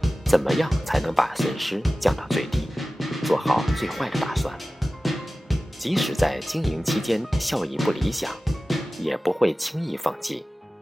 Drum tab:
CC |----------------|----------------|x---------------|----------------|
HH |x-x-x-x-x-x-x-x-|x-x-x-x---------|--x-x-x-x-x-x-x-|x-x-x-x-x-x-x-x-|
SD |----o-------o---|----o---o-ooo-oo|----o-------o---|----o-------o---|
BD |o-o---o-o-------|o-o---o---------|o-----o---o-----|o-----o---o-----|

CC |----------------|
HH |x-x-x-x-x-x-x-x-|
SD |----o-------o---|
BD |o-----o---o-----|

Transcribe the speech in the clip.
怎么样才能把损失降到最低。做好最坏的打算，即使在经营期间效益不理想，也不会轻易放弃，